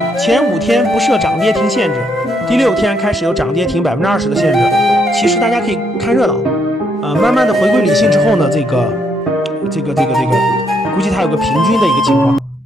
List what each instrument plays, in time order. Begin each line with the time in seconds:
Already playing: upright piano F3 F4, flute E5
0.14 flute D5
0.30 upright piano D4 D5
0.48 upright piano G#3 G#4
0.67 flute D5
0.84 upright piano A3 A4, flute G5
1.19 upright piano E3 E4
1.38 flute E5
1.54 upright piano G3 G4, flute C5
1.74 flute B4
1.88 upright piano E4 E5
2.08 flute C5
2.24 upright piano A#3 A#4, flute E5
2.40 upright piano E3 E4
2.76 upright piano G3 G4
3.11 upright piano E4 E5
3.29 upright piano G3 G4
3.65 upright piano C4 C5
3.99 upright piano G#3 G#4 C5
4.35 upright piano F3 F4 F5, flute D#5
4.54 flute G5
4.71 upright piano G#3 G#4 C5, flute G5
4.88 upright piano G#3 G#4 C5
5.07 flute F5
5.23 upright piano F3 F4 F5
5.59 upright piano G#3 G#4 A#4
5.94 upright piano G3 G4 A#4
6.11 upright piano G3 G4 A#4
6.45 upright piano D#3 D#4 D#5
6.80 upright piano G#3 G4 G#4
7.14 upright piano D#3 D#4 D#5, flute C5
7.34 flute D#5
7.50 upright piano G3 G4 G#4, flute D#5
7.68 upright piano G#3 G4 G#4
7.87 flute D5
8.03 upright piano D3 D4 D5
8.38 upright piano F3 F4 G4
8.73 upright piano F3 F4 G4
8.90 upright piano F3 F4 G4
9.26 upright piano D#3 D#4 D#5
9.61 upright piano G3 G4 A#4
9.96 upright piano D#3 D#4 D#5, flute G5
10.14 flute A#5
10.31 upright piano G3 G4 A#4, flute A#5
10.49 upright piano G3 G4 A#4
10.67 flute G#5
10.84 upright piano D#3 D#4 D#5
11.20 upright piano A3 A4 C5
11.38 flute A5
11.54 upright piano A3 A4 C5, flute C6
11.71 upright piano A3 A4 C5, flute C6
12.06 upright piano C#3 C#4 C#5, flute A5